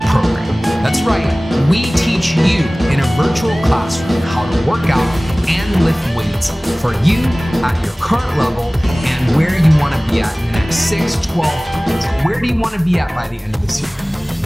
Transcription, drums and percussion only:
0.02 ride medium
0.23 kick loud
0.23 snare loud
0.23 ride loud
0.45 ride medium
0.66 snare loud
0.66 ride medium
0.88 ride medium
1.08 kick loud
1.08 snare loud
1.08 ride loud
1.30 ride medium
1.51 snare loud
1.51 ride loud
1.72 ride medium
1.94 kick loud
1.94 snare loud
1.94 crash loud
2.15 ride medium
2.37 snare loud
2.37 ride loud
2.58 ride medium
2.80 kick loud
2.80 snare loud
2.80 ride loud
3.02 ride medium
3.22 snare loud
3.22 ride loud
3.45 ride medium
3.66 kick loud
3.66 snare loud
3.66 ride loud
3.87 ride medium
4.09 snare loud
4.09 ride loud
4.31 ride medium
4.51 kick loud
4.51 snare loud
4.51 ride loud
4.74 ride medium
4.95 snare loud
4.95 ride loud
5.16 kick medium
5.16 ride medium
5.37 kick loud
5.37 ride loud
5.59 ride medium
5.80 snare loud
5.80 ride loud
6.02 ride medium
6.22 ride loud
6.44 ride medium
6.66 snare loud
6.66 ride loud
6.88 ride medium
7.09 kick loud
7.09 ride loud
7.31 ride medium
7.52 snare loud
7.52 ride medium
7.75 ride medium
7.97 ride medium
8.19 ride medium
8.40 snare loud
8.40 ride medium
8.62 ride medium
8.84 kick loud
8.84 crash loud
9.06 ride medium
9.27 snare loud
9.27 ride loud
9.49 ride medium
9.71 ride loud
9.91 ride medium
10.12 snare loud
10.12 ride medium
10.35 ride medium
10.56 kick loud
10.56 ride loud
10.78 ride medium
10.99 snare loud
10.99 ride loud
11.21 ride medium
11.43 ride loud
11.65 ride medium
11.86 snare loud
11.86 ride medium
12.08 ride medium

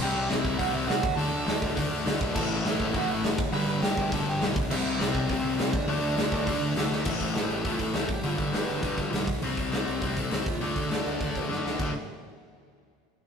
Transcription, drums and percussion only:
0.30 snare loud
0.30 open hi-hat medium
0.45 kick loud
0.59 kick medium
0.59 open hi-hat medium
0.89 snare loud
0.89 open hi-hat medium
1.03 kick loud
1.18 open hi-hat medium
1.47 snare loud
1.47 open hi-hat medium
1.62 kick medium
1.77 kick medium
1.77 open hi-hat medium
2.06 snare loud
2.06 open hi-hat medium
2.21 kick loud
2.36 kick loud
2.36 crash loud
2.65 snare loud
2.65 open hi-hat medium
2.80 kick medium
2.94 kick loud
2.94 open hi-hat medium
3.23 snare loud
3.23 open hi-hat medium
3.38 kick loud
3.53 open hi-hat medium
3.82 snare loud
3.82 open hi-hat medium
3.97 kick medium
4.12 kick loud
4.12 open hi-hat medium
4.41 snare loud
4.41 open hi-hat medium
4.56 kick loud
4.71 crash loud
5.00 snare loud
5.00 open hi-hat medium
5.15 kick medium
5.29 kick loud
5.29 open hi-hat medium
5.59 snare loud
5.59 open hi-hat medium
5.73 kick loud
5.88 open hi-hat medium
6.17 snare loud
6.17 open hi-hat medium
6.32 kick medium
6.47 kick medium
6.47 open hi-hat medium
6.76 snare loud
6.76 open hi-hat medium
6.92 snare medium
7.05 kick loud
7.05 crash loud
7.20 kick medium
7.20 open hi-hat medium
7.35 snare loud
7.35 open hi-hat medium
7.50 open hi-hat medium
7.65 kick loud
7.65 open hi-hat medium
7.79 kick medium
7.79 open hi-hat medium
7.93 snare loud
7.93 open hi-hat medium
8.09 kick loud
8.09 open hi-hat medium
8.24 open hi-hat medium
8.38 kick medium
8.38 open hi-hat medium
8.53 snare loud
8.53 open hi-hat medium
8.68 open hi-hat medium
8.83 kick loud
8.83 open hi-hat medium
8.98 kick medium
8.98 open hi-hat medium
9.13 snare loud
9.13 open hi-hat medium
9.27 kick loud
9.27 open hi-hat medium
9.42 open hi-hat medium
9.57 kick medium
9.57 open hi-hat medium
9.72 snare loud
9.72 open hi-hat medium
9.87 open hi-hat medium
10.02 kick loud
10.02 open hi-hat medium
10.17 kick medium
10.17 open hi-hat medium
10.31 snare loud
10.31 open hi-hat medium
10.46 kick loud
10.46 open hi-hat medium
10.61 open hi-hat medium
10.76 kick medium
10.76 open hi-hat medium
10.91 snare loud
10.91 open hi-hat medium
11.06 open hi-hat medium
11.21 kick loud
11.21 open hi-hat medium
11.35 kick medium
11.35 open hi-hat medium
11.52 snare medium
11.66 snare medium
11.79 kick loud
11.79 crash medium

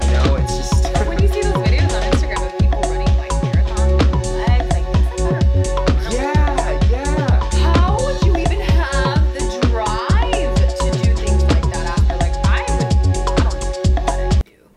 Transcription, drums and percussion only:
0.02 snare medium
0.02 open hi-hat medium
0.02 ride medium
0.08 snare medium
0.08 ride medium
0.14 snare medium
0.14 ride medium
0.20 snare medium
0.20 ride medium
0.25 kick loud
0.25 snare medium
0.25 snare loud
0.38 mid tom medium
0.38 ride soft
0.48 open hi-hat medium
0.72 kick loud
0.72 ride medium
0.72 percussion blips medium
0.85 percussion blips medium
0.95 kick medium
0.95 snare medium
0.95 open hi-hat medium
0.95 ride medium
0.95 percussion blips medium
1.19 kick loud
1.19 ride medium
1.32 snare soft
1.42 open hi-hat medium
1.42 ride medium
1.55 mid tom medium
1.55 percussion blips medium
1.66 kick loud
1.66 snare medium
1.66 ride medium
1.78 snare loud
1.78 ride medium
1.89 snare medium
1.89 open hi-hat medium
1.89 ride medium
2.01 snare loud
2.01 ride medium
2.12 kick loud
2.12 snare loud
2.12 ride medium
2.36 open hi-hat medium
2.36 ride medium
2.36 percussion blips medium
2.49 ride soft
2.59 kick loud
2.59 ride medium
2.73 percussion blips medium
2.83 open hi-hat medium
2.83 ride medium
2.83 percussion blips medium
3.06 kick loud
3.06 snare loud
3.06 ride medium
3.30 open hi-hat medium
3.30 ride medium
3.30 percussion blips medium
3.43 snare soft
3.43 mid tom medium
3.53 kick loud
3.53 ride medium
3.66 snare soft
3.77 open hi-hat medium
3.77 ride medium
3.89 ride soft
4.00 kick loud
4.00 snare loud
4.00 ride medium
4.13 mid tom medium
4.13 ride soft
4.13 percussion blips medium
4.24 open hi-hat medium
4.47 kick loud
4.47 ride medium
4.60 percussion blips medium
4.71 kick medium
4.71 open hi-hat medium
4.71 ride medium
4.71 percussion blips medium
4.94 kick loud
4.94 snare loud
4.94 ride medium
4.94 percussion blips medium
5.18 open hi-hat medium
5.18 ride medium
5.30 mid tom medium
5.41 kick loud
5.41 ride medium
5.64 open hi-hat loud
5.64 ride medium
5.77 ride soft
5.77 percussion blips medium
5.87 kick loud
5.87 snare loud
5.87 ride medium
6.11 open hi-hat loud
6.11 ride medium
6.24 ride soft
6.35 kick loud
6.35 ride medium
6.47 percussion blips medium
6.57 open hi-hat loud
6.57 ride medium
6.57 percussion blips medium
6.81 kick loud
6.81 snare loud
6.81 ride medium
7.05 open hi-hat medium
7.05 ride medium
7.17 snare soft
7.17 mid tom medium
7.28 kick loud
7.28 ride medium
7.41 snare soft
7.41 percussion blips medium
7.51 open hi-hat loud
7.51 ride medium
7.64 ride soft
7.75 kick loud
7.75 snare loud
7.75 ride medium
7.88 mid tom medium
7.88 ride soft
7.99 open hi-hat medium
8.22 kick loud
8.22 ride medium
8.22 percussion blips medium
8.35 percussion blips medium
8.45 kick medium
8.45 open hi-hat medium
8.45 ride medium
8.45 percussion blips medium
8.69 kick loud
8.69 snare loud
8.69 ride medium
8.92 open hi-hat medium
8.92 ride medium
9.05 mid tom medium
9.05 percussion blips medium
9.16 kick loud
9.16 ride medium
9.39 open hi-hat medium
9.39 ride medium
9.52 ride soft
9.63 kick loud
9.63 snare loud
9.63 ride medium
9.86 open hi-hat medium
9.86 ride medium
9.86 percussion blips medium
9.99 ride soft
10.10 kick loud
10.10 ride medium
10.10 shaker medium
10.22 percussion blips medium
10.33 open hi-hat medium
10.33 ride medium
10.33 percussion blips medium
10.56 kick loud
10.56 snare loud
10.56 ride medium
10.56 shaker medium
10.69 shaker soft
10.80 open hi-hat medium
10.80 ride medium
10.80 percussion blips medium
10.93 snare soft
10.93 mid tom medium
10.93 shaker soft
11.03 kick loud
11.03 ride medium
11.03 shaker medium
11.16 snare soft
11.16 shaker soft
11.27 open hi-hat medium
11.27 ride medium
11.40 ride soft
11.40 shaker soft
11.50 kick loud
11.50 snare loud
11.50 ride medium
11.50 shaker medium
11.63 mid tom medium
11.63 ride soft
11.63 percussion blips medium
11.63 shaker soft
11.74 open hi-hat medium
11.87 shaker soft
11.97 kick loud
11.97 ride medium
11.97 shaker medium
12.10 percussion blips medium
12.21 kick medium
12.21 open hi-hat medium
12.21 ride medium
12.21 percussion blips medium
12.33 shaker soft
12.44 kick loud
12.44 snare loud
12.44 ride medium
12.44 percussion blips medium
12.44 shaker medium
12.57 shaker soft
12.68 open hi-hat medium
12.68 ride medium
12.80 mid tom medium
12.80 shaker soft
12.90 kick loud
12.90 ride medium
12.90 shaker medium
13.04 shaker soft
13.14 open hi-hat medium
13.14 ride medium
13.27 ride soft
13.27 percussion blips medium
13.27 shaker soft
13.37 kick loud
13.37 snare loud
13.37 ride medium
13.37 shaker medium
13.51 shaker soft
13.61 open hi-hat medium
13.61 ride medium
13.73 ride soft
13.73 shaker soft
13.84 kick loud
13.84 ride medium
13.84 shaker medium
13.97 percussion blips medium
14.07 open hi-hat medium
14.07 ride medium
14.07 percussion blips medium
14.31 kick loud
14.31 snare loud
14.31 ride medium
14.31 shaker medium

